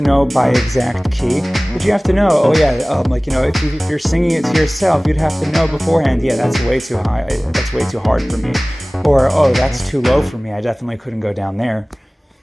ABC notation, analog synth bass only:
X:1
M:4/4
L:1/16
Q:"Swing 16ths" 1/4=120
K:Bmix
V:1 name="Analog synth bass" clef=bass
F,, z2 B,, z2 F,, F,, z F,,4 B,, F,,, z | F,, z2 B,, z3 F,, z2 F,,, E,, z2 F,, z | F,, z2 B,, z2 F,, F,, z F,,3 z D, F,, z | F,, z2 B,, z3 F,, z2 F,,, E,, z2 F,, z |
F,, z2 B,, z2 F,, F,, z F,,4 B,, F,,, z | F,,2 z12 z2 |]